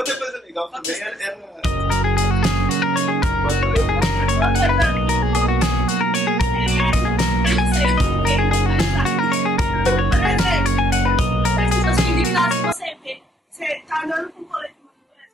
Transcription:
<<
  \new Staff \with { instrumentName = "Clean electric guitar" } { \time 6/8 \key fis \major \tempo 4. = 75 r2. | dis''8 ais'16 gis'16 gis'16 fis'16 gis'8 fis'16 ais'16 cis''16 gis'16 | ais'8 fis'16 cis''16 dis''16 gis'16 ais'8 cis''16 gis''16 fis''16 b'16 | dis''8 ais'16 gis'16 gis'16 fis'16 gis'8 fis'16 ais'16 cis''16 gis'16 |
ais'8 fis'16 cis''16 dis''16 gis'16 ais'8 cis''16 gis''16 fis''16 b'16 | dis''8 ais'16 gis'16 gis'16 fis'16 gis'8 fis'16 ais'16 cis''16 gis'16 | ais'8 fis'16 cis''16 dis''16 gis'16 ais'8 cis''16 gis''16 fis''16 b'16 | dis''8 ais'16 gis'16 gis'16 fis'16 gis'8 fis'16 ais'16 cis''16 gis'16 | }
  \new Staff \with { instrumentName = "Clean electric guitar" } { \time 6/8 \key fis \major << { r2. | ais'4 ais4 ais8 dis'8 | ais'4 ais4 ais8 dis'8 | ais'4 ais4 ais8 cis'16 dis'16 |
ais'4 ais4 ais8 dis'8 | ais'4 ais4 ais8 dis'8 | ais'4 ais4 ais8 dis'8 | ais'4 ais4 ais8 dis'8 | } \\ { r2. | fis,8 fis4 cis4. | fis,8 fis4 cis4. | b,8 fis4 fis4. |
r8 fis4 fis4. | fis,8 fis4 cis4. | fis,8 fis4 cis4. | b,8 fis4 fis4. | } >> }
  \new Staff \with { instrumentName = "Fingered electric bass" } { \clef bass \time 6/8 \key fis \major r2. | fis,,2 r4 | fis,,4 fis,,2 | b,,2 r4 |
b,,4 b,,2 | fis,,2 r4 | fis,,4 fis,,2 | b,,2 r4 | }
  \new DrumStaff \with { instrumentName = "Drums" } \drummode { \time 6/8 hh4. hh4. | <hh bd>8 hh8 hh8 <hh sn>8 hh8 hh8 | <hh bd>8 hh8 <hh bd>8 <hh sn>8 hh8 hh8 | <hh bd>8 hh8 hh8 <hh sn>8 hh8 hh8 |
<hh bd>8 hh8 <hh bd>8 <hh sn>8 hh8 hh8 | <hh bd>8 hh8 hh8 <hh sn>8 hh8 hh8 | <hh bd>8 hh8 <hh bd>8 <hh sn>8 hh8 hh8 | <hh bd>8 hh8 hh8 <hh sn>8 hh8 hh8 | }
>>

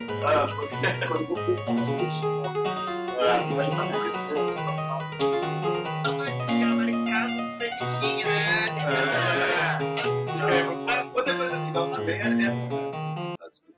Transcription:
<<
  \new Staff \with { instrumentName = "Harpsichord" } { \time 12/8 \key cis \mixolydian \tempo 4. = 92 << { b'16 cis''16 dis''8 b'16 cis''16 b'8 ais'16 b'16 cis''8 dis''8 cis''8 b'8 ais'8 gis'8 fis'16 gis'16 | fis'16 dis'16 eis'8 fis'16 gis'16 ais'4 b'16 cis''16 b'16 ais'16 b'8 gis'16 ais'16 b'16 cis''16 dis''8 b'16 ais'16 | gis'16 eis'16 fis'8 gis'16 ais'16 b'4 cis''16 dis''16 eis''16 dis''16 cis''8 dis''16 eis''16 fis''16 eis''16 dis''8 eis''16 fis''16 | fis'16 dis'16 fis'8 gis'16 ais'16 b'8. fis''16 eis''8 dis''8. cis''16 b'8 ais'8 gis'8 fis'16 gis'16 |
fis'4. eis'1 r8 | } \\ { r1. | dis'2. dis'2. | cis'2. cis'2. | dis'2. dis'2. |
cis'1. | } >> }
  \new Staff \with { instrumentName = "Harpsichord" } { \clef bass \time 12/8 \key cis \mixolydian gis,4. b,4. gis,8. ais,16 b,16 cis16 dis4. | fis4. eis16 dis16 cis16 dis16 eis16 fis16 gis8 fis8 eis8 dis4. | cis8 dis8 eis8 dis8 cis8 b,8 ais,2. | b,8 cis8 dis8 eis8 dis8 cis8 b,8 cis8 dis8 cis8 b,8 dis8 |
cis4. eis8 dis8 cis8 gis,8 ais,8 b,8 cis8 dis8 eis8 | }
>>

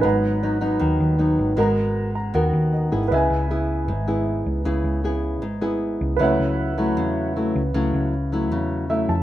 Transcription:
<<
  \new Staff \with { instrumentName = "Grand piano" } { \time 4/4 \key gis \minor \tempo 4 = 156 << { r1 | r4. ais''8 fis''4 dis''4 | \key cis \minor r1 | r1 |
r1 | r2. e''8 a''8 | } \\ { <b' dis'' fis'' ais''>1 | <dis'' fis'' ais''>1 | <b' dis'' e'' gis''>1~ | <b' dis'' e'' gis''>1 |
<b' cis'' e'' fis''>1~ | <b' cis'' e'' fis''>1 | } >> }
  \new Staff \with { instrumentName = "Nylon-string guitar" } { \time 4/4 \key gis \minor << { <fis b dis'>4 <fis b dis'>8 <fis b dis'>4. <fis b dis'>4 | <b fis' ais'>4. r8 <b fis' ais'>4. <b e' gis'>8~ | \key cis \minor <b e' gis'>4 <b e' gis'>4 r8 <b e' gis'>4. | <b e' gis'>4 <b e' gis'>4 r8 <b e' gis'>4. |
<fis a e'>4. <fis a e'>4. <fis a e'>8 r8 | <fis a e'>4 r8 <fis a e'>4. <fis a e'>8 r8 | } \\ { gis,2 dis2 | gis2 dis2 | cis2 gis,2 | cis2 gis,2 |
cis2 cis2 | cis2 cis2 | } >> }
  \new Staff \with { instrumentName = "Picked electric bass" } { \clef bass \time 4/4 \key gis \minor gis,,2 dis,8 dis,4 gis,,8 | gis,,2 dis,8 dis,4 gis,,8 | \key cis \minor cis,8 cis,4. gis,,4. cis,8 | cis,8 cis,4. gis,,4. cis,8 |
cis,8 cis,4. e,4. cis,8 | cis,8 cis,4. e,4. eis,8 | }
>>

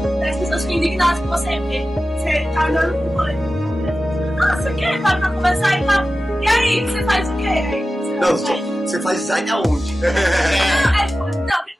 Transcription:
<<
  \new Staff \with { instrumentName = "Synth texture" } { \time 4/4 \key cis \dorian \tempo 4 = 125 << { <cis'' dis'''>1 | <dis' dis'''>1~ | <dis' dis'''>1 | <cis'' dis'''>1~ |
<cis'' dis'''>1 | r1 | } \\ { gis''1 | ais''1 | gis''1 | gis''1~ |
gis''1 | r1 | } >> }
  \new Staff \with { instrumentName = "Felt piano" } { \time 4/4 \key cis \dorian cis''2. r4 | dis''4. b'8 cis''2 | dis''1 | cis''4. ais'8 b'2 |
cis''2. r4 | r1 | }
  \new Staff \with { instrumentName = "Synth keys" } { \time 4/4 \key cis \dorian <cis' dis' gis'>8 cis'4. cis'4 gis'4 | dis'4 ais'2 dis'8 e'8 | ais'8 dis'4. dis'4 ais'4 | cis'4 gis'2 cis'8 dis'8 |
gis'8 cis'4. cis'4 gis'4 | r1 | }
  \new Staff \with { instrumentName = "Ambient pad" } { \time 4/4 \key cis \dorian << { <b dis''>1~ | <b dis''>1~ | <b dis''>1 | b1~ |
b1 | dis''1 | } \\ { gis1 | <cis e ais>1~ | <cis e ais>1 | <gis dis'>1~ |
<gis dis'>1 | <cis' ais' e''>1 | } >> }
  \new Staff \with { instrumentName = "808-style bass" } { \clef bass \time 4/4 \key cis \dorian b,,4. b,,4 b,,4. | cis,2~ cis,8 cis,8. gis,16. cis,16. | cis,4. cis,8 r8 cis,4 cis8 | b,,4.~ b,,16 b,16. b,,16. b,,4. |
r1 | cis,2~ cis,8 cis,8. gis,16. cis,16. | }
  \new DrumStaff \with { instrumentName = "Drums" } \drummode { \time 4/4 r4 r4 r4 r4 | r4 r4 r4 r4 | r4 r4 r4 r4 | r4 r4 r4 r4 |
r4 r4 r4 r4 | <cymc hh bd>8 hh8 r8 hh8 <hc hh>8 bd8 hh8 hh8 | }
>>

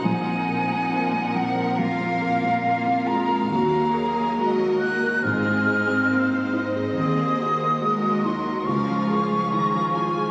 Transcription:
<<
  \new Staff \with { instrumentName = "Flute" } { \time 4/4 \key ees \dorian \tempo 4 = 70 aes''4. ges''8 f''4. bes''8 | bes''4. ges'''8 f'''4. r8 | ees'''4. c'''8 des'''2 | }
  \new Staff \with { instrumentName = "Violin section" } { \time 4/4 \key ees \dorian << { ges''2 f''4 f''4~ | f''4 ees''4 ees''4 f''8 ees''8~ | ees''4 ees''4 f''4 bes''8 aes''8 | } \\ { bes'1 | bes'2 aes'4 c''4 | c''4 bes'4 bes'8 aes'4. | } >> }
  \new Staff \with { instrumentName = "Felt piano" } { \time 4/4 \key ees \dorian bes,,16 c'16 bes'16 c'16 bes16 c'16 f16 bes'16 f,16 c'16 bes'16 c'16 bes16 c'16 f'16 bes'16 | ees,16 bes16 bes'16 bes16 aes16 bes16 ges'16 bes'16 aes,16 c'16 aes'16 c'16 bes16 c'16 ees'16 aes'16 | ees,16 bes16 ges'16 bes16 aes16 bes16 ees'16 ges'16 des,16 f16 aes'16 f16 ees16 f16 f'16 aes'16 | }
  \new Staff \with { instrumentName = "Viola section" } { \time 4/4 \key ees \dorian << { ees'2 f'8 f'4. | ges'8 aes'8 ges'4 f'8 ees'8 ees'4 | aes'4 ges'4 f'4 f'4 | } \\ { f8 f4. bes4 bes8 aes8 | ges4 ges8 bes8 c'2 | c'8 bes8 aes8 ges8 f4 f4 | } >> }
  \new Staff \with { instrumentName = "Cello section" } { \clef bass \time 4/4 \key ees \dorian bes,1 | ees,2 aes,2 | ees,2 des,2 | }
  \new Staff \with { instrumentName = "Double bass section" } { \clef bass \time 4/4 \key ees \dorian bes,,4 r2. | ees,4 r4 aes,,4 r4 | ees,4 r4 des,4 r4 | }
>>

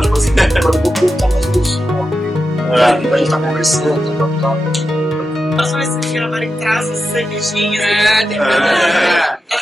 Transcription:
<<
  \new Staff \with { instrumentName = "Synth keys" } { \time 4/4 \key gis \minor \tempo 4 = 130 gis'8 ais'8 b'8 dis''8 cis''8 b'4. | fis'8 gis'8 ais'8 dis''8 cis''8 b'8 ais'4 | fis'8 gis'8 ais'8 cis''8 b'8 ais'4. | b'2. r4 |
r1 | }
  \new Staff \with { instrumentName = "Ambient pad" } { \time 4/4 \key gis \minor <b dis' fis'>1 | <dis dis' ais'>1~ | <dis dis' ais'>1 | <gis gis' b' dis''>1~ |
<gis gis' b' dis''>1 | }
  \new Staff \with { instrumentName = "Harp" } { \clef bass \time 4/4 \key gis \minor <gis, b dis'>8 dis8 gis,8 gis4 b8 gis,8 dis'8 | dis8 fis8 dis8 ais4 dis'8 dis8 dis''8 | dis8 fis8 dis8 ais4 dis'8 dis8 dis''8 | <dis gis b dis'>1~ |
<dis gis b dis'>1 | }
  \new Staff \with { instrumentName = "808-style bass" } { \clef bass \time 4/4 \key gis \minor gis,,8 gis,,16 dis,4 r8. gis,,8 gis,16 gis,,16 r8 | r1 | r1 | r1 |
r1 | }
  \new DrumStaff \with { instrumentName = "Drums" } \drummode { \time 4/4 hh16 hh16 <hh bd>16 bd16 hh16 hh16 hh16 hh16 <hc hh sn>16 hh16 <hh bd>16 hh16 hh16 hh16 hh8 | r4 r4 r4 r4 | r4 r4 r4 r4 | r4 r4 r4 r4 |
r4 r4 r4 r4 | }
>>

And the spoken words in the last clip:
Tipo assim, quando o povo tá mais ou menos sóbrio. Ah. A gente tá conversando, tá, tá, tá. Que vocês gravarem, traz as cervejinhas. É, tem que É.